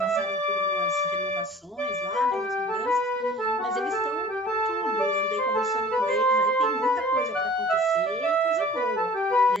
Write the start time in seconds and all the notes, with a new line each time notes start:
0.00 E5
0.16 D5
1.78 D5
2.14 B4
2.32 G4
2.69 A4
2.86 B4
3.23 B4
3.39 A4
3.59 F#4
3.76 G4
3.92 A4
4.30 G4
4.46 A4
4.84 A4
5.00 D5
5.39 C5
5.55 A4
5.92 B4
6.02 D5
6.09 C5
6.46 C5
6.63 A4
6.82 B4
6.99 C5
7.16 D5
7.35 F#5
7.70 E5
8.07 D5
8.23 E5
8.60 D5
8.76 B4
8.97 A4
9.14 G4
9.31 B4